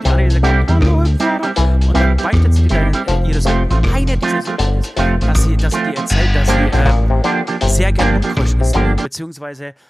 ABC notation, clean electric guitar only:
X:1
M:4/4
L:1/16
Q:"Swing 16ths" 1/4=79
K:Gdor
V:1 name="Clean electric guitar"
z2 [G,CEG] [G,CEG] z2 [G,CEG] [G,CEG] z2 [G,CEG] [G,CEG] z2 [G,CEG] [G,CEG] | z2 [F,A,CF] [F,A,CF] z2 [F,A,CF] [F,A,CF] z2 [F,A,CF] [F,A,CF] z2 [F,A,CF] [F,A,CF] | z2 [F,B,DG] [F,B,DG] z2 [F,B,DG] [F,B,DG] z2 [F,B,DG] [F,B,DG] z2 [F,B,DG] [F,B,DG] |]